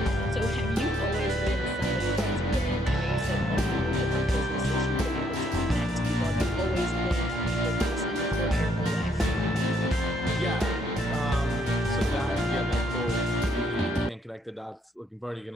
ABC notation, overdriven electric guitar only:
X:1
M:4/4
L:1/8
Q:1/4=85
K:Bblyd
V:1 name="Overdriven electric guitar"
G,,2 G D =B, D G, B, | C,, G,, C, G, G,, C, G,, C, | B,, B, D F B, D B, D | F,, F, A, C F, A, F, B,, |
B,, B, D F B, D B, D |]